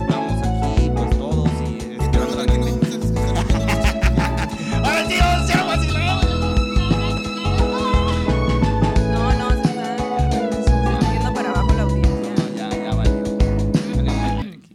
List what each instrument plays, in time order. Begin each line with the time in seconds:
Already playing: tine electric piano A3 C#4 E4 F#4 C5 C#5
0.08 clean electric guitar C#4 E4 A4, violin section G#5, snare
0.29 fingered electric bass A1, closed hi-hat
0.42 fingered electric bass A1, violin section F#5, muted clean electric guitar stroke, closed hi-hat
0.62 clean electric guitar C#4 E4 A4, closed hi-hat
0.76 fingered electric bass B1, tine electric piano A3 B3 D4 F#4 B4, muted clean electric guitar stroke, kick, closed hi-hat
0.84 tine electric piano D#4
0.96 clean electric guitar B3 D#4 A4, closed hi-hat
1.12 kick, closed hi-hat
1.31 fingered electric bass D#2, muted clean electric guitar stroke, closed hi-hat
1.45 clean electric guitar B3 D#4 A4, snare
1.65 closed hi-hat
1.80 muted clean electric guitar stroke, muted fingered electric bass stroke, closed hi-hat
1.99 fingered electric bass C#2, clean electric guitar B3 D#4 A4, closed hi-hat
2.13 tine electric piano A3 B3 D#4 F#4 B4, clean electric guitar B3 D#4 A4, kick, closed hi-hat
2.33 muted clean electric guitar stroke, muted fingered electric bass stroke, closed hi-hat
2.48 fingered electric bass B1, clean electric guitar B3 D#4 A4, kick, snare, closed hi-hat
2.67 muted clean electric guitar stroke, closed hi-hat
2.82 snare
3.01 fingered electric bass A1, muted clean electric guitar stroke, closed hi-hat
3.16 fingered electric bass G#1, clean electric guitar B3 D#4 A4, closed hi-hat
3.35 muted clean electric guitar stroke, closed hi-hat
3.49 fingered electric bass A1, tine electric piano G#3 A3 C#4 E4 C#5, violin section E5, muted clean electric guitar stroke, kick, closed hi-hat
3.69 clean electric guitar C#4 E4 G#4, closed hi-hat
3.84 muted clean electric guitar stroke, kick, closed hi-hat
4.03 fingered electric bass B1, muted clean electric guitar stroke, kick, closed hi-hat
4.18 clean electric guitar C#4 E4 G#4, violin section A5, snare
4.37 closed hi-hat
4.51 violin section E6, muted clean electric guitar stroke, muted fingered electric bass stroke, closed hi-hat
4.72 fingered electric bass A1, clean electric guitar C#4 E4 G#4, closed hi-hat
4.85 tine electric piano A3 C#4 E4 G#4 E5, clean electric guitar C#4 E4 G#4, closed hi-hat
5.05 muted clean electric guitar stroke, muted fingered electric bass stroke, closed hi-hat
5.20 fingered electric bass C#2, clean electric guitar C#4 E4 G#4, kick, snare, closed hi-hat
5.39 muted clean electric guitar stroke, closed hi-hat
5.54 clean electric guitar C#4 E4 G#4, snare
5.73 fingered electric bass C#2, closed hi-hat
5.88 fingered electric bass F#1, muted clean electric guitar stroke, closed hi-hat
6.08 clean electric guitar C#4 E4 G#4, closed hi-hat
6.21 fingered electric bass E1, tine electric piano G#3 B3 D#4 E4 B4, muted clean electric guitar stroke, kick, closed hi-hat
6.42 clean electric guitar B3 D#4 G#4, closed hi-hat
6.57 muted clean electric guitar stroke, kick, closed hi-hat
6.76 fingered electric bass G#1, muted clean electric guitar stroke, kick, closed hi-hat
6.91 clean electric guitar B3 D#4 G#4, snare
7.10 closed hi-hat
7.24 muted clean electric guitar stroke, muted fingered electric bass stroke, closed hi-hat
7.45 fingered electric bass F#1, clean electric guitar B3 D#4 G#4, closed hi-hat
7.58 tine electric piano G#3 B3 D#4 E4 B4, clean electric guitar B3 D#4 G#4, kick, closed hi-hat
7.78 muted clean electric guitar stroke, muted fingered electric bass stroke, closed hi-hat
7.93 fingered electric bass E1, clean electric guitar B3 D#4 G#4, kick, snare, closed hi-hat
8.12 muted clean electric guitar stroke, closed hi-hat
8.26 fingered electric bass B1, tine electric piano A3 C#4 D#4 G#4 B4, clean electric guitar A3 D#4 G#4, violin section C#6, snare
8.48 fingered electric bass B1, snare
8.61 fingered electric bass G#1, violin section A5, muted clean electric guitar stroke, snare
8.82 clean electric guitar A3 D#4 G#4, snare
8.95 fingered electric bass A1, tine electric piano A3 C#4 E4 G#4 B4, violin section G#5, kick, closed hi-hat, tambourine
9.16 closed hi-hat
9.30 clean electric guitar B3 C#4 G#4, kick, closed hi-hat, tambourine
9.50 kick, closed hi-hat
9.63 violin section F#5, snare, tambourine
9.84 muted clean electric guitar stroke, closed hi-hat
9.98 clean electric guitar B3 C#4 G#4, muted fingered electric bass stroke, closed hi-hat, tambourine
10.18 fingered electric bass C#2, muted clean electric guitar stroke, closed hi-hat
10.31 tine electric piano G#3 A3 C#4 E4 A#4, violin section E5, muted clean electric guitar stroke, closed hi-hat, tambourine
10.40 tine electric piano B4
10.52 muted clean electric guitar stroke, muted fingered electric bass stroke, closed hi-hat
10.67 fingered electric bass B1, violin section G#5, kick, closed hi-hat, tambourine
10.86 clean electric guitar B3 C#4 G#4, closed hi-hat
11.01 fingered electric bass A1, violin section A5, snare, tambourine
11.20 muted clean electric guitar stroke, closed hi-hat
11.35 clean electric guitar B3 C#4 G#4, violin section B5, closed hi-hat, tambourine
11.55 fingered electric bass B1, muted clean electric guitar stroke, closed hi-hat
11.68 fingered electric bass C#2, tine electric piano G#3 C#4 D#4 E4 B4, kick, closed hi-hat, tambourine
11.89 closed hi-hat
12.03 clean electric guitar E3 B3 D#4, kick, closed hi-hat, tambourine
12.23 closed hi-hat
12.36 snare, tambourine
12.57 muted clean electric guitar stroke, closed hi-hat
12.71 clean electric guitar E3 B3 D#4, muted fingered electric bass stroke, closed hi-hat
12.92 fingered electric bass A1, muted clean electric guitar stroke, closed hi-hat
13.04 tine electric piano G#3 C#4 D#4 E4 B4, muted clean electric guitar stroke, kick, closed hi-hat, tambourine
13.25 muted clean electric guitar stroke, muted fingered electric bass stroke, closed hi-hat
13.40 fingered electric bass G#1, clean electric guitar E3 B3 D#4, kick, closed hi-hat, tambourine
13.59 muted clean electric guitar stroke, closed hi-hat
13.74 snare, tambourine
13.93 fingered electric bass B1, muted clean electric guitar stroke, closed hi-hat
14.08 fingered electric bass A1, clean electric guitar E3 B3 D#4, violin section G#5, open hi-hat, tambourine
14.28 muted clean electric guitar stroke, closed hi-hat
14.39 violin section B5